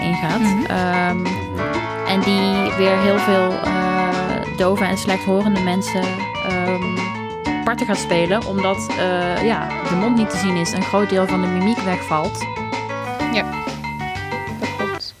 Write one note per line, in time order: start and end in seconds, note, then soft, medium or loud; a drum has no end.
0.00 0.20 D2 medium
0.00 0.29 F#4 medium
0.13 closed hi-hat soft
0.13 low agogo medium
0.13 maracas soft
0.29 0.55 D2 medium
0.29 0.60 A4 medium
0.29 snare medium
0.29 closed hi-hat medium
0.29 maracas medium
0.37 maracas soft
0.46 0.64 C#4 medium
0.46 closed hi-hat soft
0.46 low agogo medium
0.61 0.74 A1 medium
0.61 0.93 B4 medium
0.61 kick medium
0.61 snare soft
0.61 closed hi-hat soft
0.61 maracas soft
0.77 1.03 G1 medium
0.77 kick medium
0.77 closed hi-hat medium
0.77 maracas loud
0.86 maracas soft
0.93 1.04 B3 medium
0.93 1.24 C#5 medium
0.93 closed hi-hat medium
0.93 low agogo medium
0.93 maracas soft
1.02 maracas soft
1.09 1.22 G1 medium
1.09 1.27 A3 medium
1.09 kick medium
1.09 closed hi-hat medium
1.18 maracas soft
1.25 1.50 G2 medium
1.25 1.56 B4 medium
1.25 snare medium
1.25 closed hi-hat medium
1.25 low agogo medium
1.25 maracas medium
1.42 closed hi-hat soft
1.57 1.70 D2 medium
1.57 2.23 A3 medium
1.57 2.24 C#4 medium
1.57 1.73 D4 medium
1.57 closed hi-hat medium
1.73 2.12 A1 medium
1.73 1.93 E4 medium
1.73 2.04 A4 medium
1.73 kick medium
1.73 closed hi-hat medium
1.73 low agogo medium
1.73 maracas medium
1.82 maracas soft
1.90 closed hi-hat soft
1.90 maracas soft
1.98 maracas soft
2.06 2.21 A4 medium
2.06 closed hi-hat soft
2.06 low agogo medium
2.20 2.46 A1 medium
2.20 2.72 B3 medium
2.20 2.69 E4 medium
2.20 2.37 C#5 medium
2.20 snare medium
2.20 closed hi-hat medium
2.20 maracas medium
2.32 maracas soft
2.38 2.57 C#4 medium
2.38 closed hi-hat soft
2.38 low agogo medium
2.53 2.66 E2 medium
2.53 2.69 D5 medium
2.53 kick medium
2.53 snare soft
2.53 closed hi-hat soft
2.62 maracas soft
2.69 2.94 A1 loud
2.69 3.18 C#4 loud
2.69 3.21 E4 medium
2.69 2.85 C#5 medium
2.69 kick medium
2.69 closed hi-hat medium
2.69 maracas medium
2.85 2.95 B3 medium
2.85 3.01 B4 medium
2.85 closed hi-hat medium
2.85 low agogo medium
2.96 maracas soft
3.01 3.14 A1 medium
3.01 3.19 A3 medium
3.01 3.17 C#5 medium
3.01 kick medium
3.01 closed hi-hat soft
3.17 3.42 A2 medium
3.17 3.49 F#4 loud
3.17 3.50 A4 medium
3.17 3.33 C#5 medium
3.17 snare medium
3.17 closed hi-hat medium
3.17 low agogo medium
3.17 maracas loud
3.34 closed hi-hat soft
3.50 3.62 E2 loud
3.50 3.64 E4 medium
3.50 3.65 G4 medium
3.50 closed hi-hat soft
3.64 4.03 D2 loud
3.64 3.83 D4 medium
3.64 4.25 D4 medium
3.64 3.81 F#4 medium
3.64 4.25 F#4 medium
3.64 kick medium
3.64 closed hi-hat medium
3.64 low agogo medium
3.64 maracas loud
3.82 4.12 F#4 medium
3.82 closed hi-hat medium
3.82 maracas soft
3.89 maracas soft
3.97 closed hi-hat medium
3.97 low agogo medium
4.12 4.38 D2 medium
4.12 4.43 A4 medium
4.12 snare medium
4.12 closed hi-hat medium
4.12 maracas loud
4.27 4.46 C#4 medium
4.27 closed hi-hat medium
4.27 low agogo medium
4.44 4.57 D2 medium
4.44 4.75 B4 medium
4.44 kick medium
4.44 snare soft
4.44 closed hi-hat soft
4.54 maracas soft
4.60 4.85 G1 loud
4.60 kick medium
4.60 closed hi-hat medium
4.60 maracas loud
4.77 4.86 B3 medium
4.77 5.07 C#5 medium
4.77 closed hi-hat soft
4.77 low agogo medium
4.85 maracas soft
4.92 5.05 G1 medium
4.92 5.10 A3 medium
4.92 kick medium
4.92 closed hi-hat soft
5.08 5.33 G2 medium
5.08 5.38 B4 medium
5.08 snare medium
5.08 closed hi-hat medium
5.08 low agogo medium
5.08 maracas loud
5.24 closed hi-hat soft
5.40 5.52 D2 medium
5.40 5.55 A4 medium
5.40 closed hi-hat soft
5.56 5.93 A1 loud
5.56 5.74 E4 medium
5.56 5.86 B4 loud
5.56 kick medium
5.56 closed hi-hat medium
5.56 low agogo medium
5.56 maracas loud
5.72 closed hi-hat soft
5.72 maracas soft
5.81 maracas soft
5.87 6.02 A4 medium
5.87 closed hi-hat soft
5.87 low agogo medium
6.02 6.28 A1 medium
6.02 6.18 C#5 medium
6.02 snare medium
6.02 closed hi-hat medium
6.02 maracas loud
6.18 6.36 C#4 medium
6.18 6.34 B4 medium
6.18 closed hi-hat medium
6.18 low agogo medium
6.34 6.47 E2 medium
6.34 6.50 D5 medium
6.34 kick medium
6.34 closed hi-hat medium
6.42 maracas soft
6.50 6.76 A1 loud
6.50 6.66 C#5 medium
6.50 kick medium
6.50 closed hi-hat medium
6.50 maracas loud
6.65 6.76 B3 medium
6.65 6.82 B4 medium
6.65 closed hi-hat soft
6.65 low agogo medium
6.74 maracas soft
6.82 6.95 A1 loud
6.82 7.02 A3 medium
6.82 6.96 C#5 medium
6.82 kick medium
6.82 closed hi-hat medium
6.97 7.23 A2 medium
6.97 7.13 C#5 medium
6.97 snare medium
6.97 closed hi-hat medium
6.97 low agogo medium
6.97 maracas loud
7.14 7.45 A4 medium
7.14 closed hi-hat soft
7.30 7.43 E2 medium
7.30 closed hi-hat soft
7.45 7.84 D2 loud
7.45 7.64 D4 medium
7.45 7.62 F#4 medium
7.45 kick medium
7.45 closed hi-hat medium
7.45 low agogo medium
7.45 maracas loud
7.62 closed hi-hat medium
7.77 closed hi-hat soft
7.77 low agogo medium
7.77 maracas soft
7.93 8.20 D2 medium
7.93 8.25 A4 medium
7.93 snare medium
7.93 closed hi-hat medium
7.93 maracas loud
8.10 8.29 C#4 medium
8.10 closed hi-hat soft
8.10 low agogo medium
8.25 8.39 D2 medium
8.25 8.58 B4 medium
8.25 kick medium
8.25 closed hi-hat soft
8.41 8.67 G1 medium
8.41 kick medium
8.41 closed hi-hat medium
8.41 maracas loud
8.57 8.67 B3 medium
8.57 8.90 C#5 medium
8.57 closed hi-hat soft
8.57 low agogo medium
8.74 8.87 G1 medium
8.74 8.93 A3 medium
8.74 kick medium
8.74 closed hi-hat soft
8.83 maracas soft
8.89 9.16 G2 medium
8.89 9.21 B4 medium
8.89 snare medium
8.89 closed hi-hat medium
8.89 low agogo medium
8.89 maracas loud
9.05 closed hi-hat soft
9.21 9.34 C#2 medium
9.21 9.37 A4 medium
9.21 closed hi-hat medium
9.30 maracas soft
9.36 9.75 D2 loud
9.36 9.57 D4 medium
9.36 9.69 F#4 medium
9.36 kick medium
9.36 closed hi-hat medium
9.36 low agogo medium
9.36 maracas medium
9.53 closed hi-hat soft
9.61 9.70 E4 medium
9.61 maracas soft
9.69 9.77 D4 medium
9.69 9.84 A4 medium
9.69 closed hi-hat soft
9.69 low agogo medium
9.76 9.87 D4 medium
9.76 9.81 E4 medium
9.76 maracas soft
9.85 10.23 D2 medium
9.85 9.95 C#4 medium
9.85 10.16 A4 medium
9.85 snare medium
9.85 closed hi-hat medium
9.85 maracas medium
9.94 10.04 B3 medium
10.01 10.11 A3 medium
10.01 10.21 C#4 medium
10.01 closed hi-hat soft
10.01 low agogo medium
10.10 10.18 D3 soft
10.17 10.28 F#3 medium
10.17 10.33 D4 medium
10.17 kick medium
10.17 closed hi-hat soft
10.17 maracas soft
10.26 10.36 A3 medium
10.26 maracas soft
10.33 10.59 G1 medium
10.33 10.42 B3 medium
10.33 10.64 G4 medium
10.33 kick medium
10.33 closed hi-hat medium
10.33 maracas medium
10.43 10.47 G3 medium
10.49 10.59 B3 medium
10.49 closed hi-hat soft
10.49 low agogo medium
10.49 maracas soft
10.65 10.78 G1 medium
10.65 10.84 A3 medium
10.65 10.81 B4 medium
10.65 kick medium
10.65 closed hi-hat soft
10.65 maracas soft
10.81 11.20 G1 medium
10.81 10.97 B4 medium
10.81 snare medium
10.81 closed hi-hat medium
10.81 low agogo medium
10.81 maracas medium
10.96 11.14 D4 medium
10.96 11.28 G4 medium
10.96 closed hi-hat soft
11.05 maracas soft
11.13 11.29 B3 medium
11.13 closed hi-hat soft
11.22 maracas soft
11.27 11.67 F#1 loud
11.27 11.60 D4 medium
11.27 11.47 D4 medium
11.27 11.44 A4 medium
11.27 kick medium
11.27 closed hi-hat medium
11.27 low agogo medium
11.27 maracas medium
11.45 11.75 F#4 medium
11.45 closed hi-hat medium
11.51 maracas soft
11.61 closed hi-hat medium
11.61 low agogo medium
11.68 maracas soft
11.75 12.14 F#1 medium
11.75 11.92 A4 medium
11.75 snare medium
11.75 closed hi-hat medium
11.75 maracas medium
11.92 12.11 C#4 medium
11.92 12.08 B4 medium
11.92 closed hi-hat medium
11.92 low agogo medium
12.07 12.39 A4 medium
12.07 snare soft
12.07 closed hi-hat medium
12.07 maracas soft
12.17 maracas soft
12.24 12.50 A1 medium
12.24 kick medium
12.24 closed hi-hat medium
12.24 maracas medium
12.33 maracas soft
12.41 12.50 B3 medium
12.41 12.56 B4 medium
12.41 closed hi-hat soft
12.41 low agogo medium
12.41 maracas soft
12.56 12.69 A1 medium
12.56 12.75 A3 medium
12.56 12.87 A4 medium
12.56 kick medium
12.56 closed hi-hat soft
12.56 maracas soft
12.72 13.10 A1 medium
12.72 snare medium
12.72 closed hi-hat medium
12.72 low agogo medium
12.72 maracas medium
12.89 13.04 C#4 medium
12.89 13.04 B4 medium
12.89 closed hi-hat soft
12.96 maracas soft
13.04 13.22 B3 medium
13.04 muted clean electric guitar stroke medium
13.04 closed hi-hat soft
13.13 maracas soft
13.19 13.57 D2 loud
13.19 13.38 D4 medium
13.19 13.52 D4 medium
13.19 13.50 F#4 medium
13.19 kick medium
13.19 closed hi-hat medium
13.19 low agogo medium
13.19 maracas medium
13.35 closed hi-hat soft
13.45 maracas soft
13.52 13.67 A4 medium
13.52 closed hi-hat soft
13.52 low agogo medium
13.61 maracas soft
13.67 14.05 D2 medium
13.67 muted clean electric guitar stroke medium
13.67 snare medium
13.67 closed hi-hat medium
13.67 maracas medium
13.84 closed hi-hat soft
13.84 low agogo medium
13.99 14.15 F#4 medium
13.99 kick medium
13.99 closed hi-hat soft
13.99 maracas soft
14.07 maracas soft
14.15 14.41 G1 medium
14.15 14.46 G4 medium
14.15 kick medium
14.15 closed hi-hat medium
14.15 maracas medium
14.31 14.41 B3 medium
14.31 closed hi-hat soft
14.31 low agogo medium
14.31 maracas soft
14.47 14.60 G1 medium
14.47 14.66 A3 medium
14.47 muted clean electric guitar stroke medium
14.47 kick medium
14.47 closed hi-hat soft
14.47 maracas soft
14.63 14.98 G1 medium
14.63 14.79 B4 medium
14.63 snare medium
14.63 closed hi-hat medium
14.63 low agogo medium
14.63 maracas loud
14.78 14.96 G4 medium
14.78 14.98 G4 medium
14.78 closed hi-hat medium
14.86 maracas soft
14.94 14.98 E4 medium
14.94 closed hi-hat medium